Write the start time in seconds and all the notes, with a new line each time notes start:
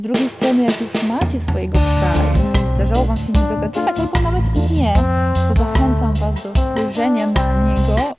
0.14 snare
0.42 snare
0.68 snare
0.95 snare
1.21 floor tom
1.48 floor tom
1.74 D2 D4, kick, crash
1.96 D2 A2
2.14 D2 F3 A3 D4 F4, closed hi-hat
2.35 D2 A2 C4, kick, closed hi-hat
2.54 B1, kick, cross-stick, closed hi-hat
2.76 D2 A2
2.94 A3 D4 F4, closed hi-hat
3.16 D2 A2, closed hi-hat
3.34 D4, kick, closed hi-hat
3.57 D2 A2
3.74 A3 D4 F4, closed hi-hat
3.96 D2 A2, closed hi-hat
4.15 A1, kick, cross-stick, closed hi-hat
4.37 D2 A2
4.55 E2 A3 D4 F4, open hi-hat
4.76 D2 A2, closed hi-hat
4.95 F2 C4, kick, closed hi-hat
5.35 F2, closed hi-hat
5.56 A3, kick, closed hi-hat
5.75 D2, kick, cross-stick, closed hi-hat
6.15 closed hi-hat
6.37 closed hi-hat
6.55 C4, kick, closed hi-hat
6.77 cross-stick
6.95 D4, closed hi-hat
7.16 closed hi-hat
7.36 C2 C4, kick, cross-stick, closed hi-hat
7.76 C2, open hi-hat
7.97 cross-stick, closed hi-hat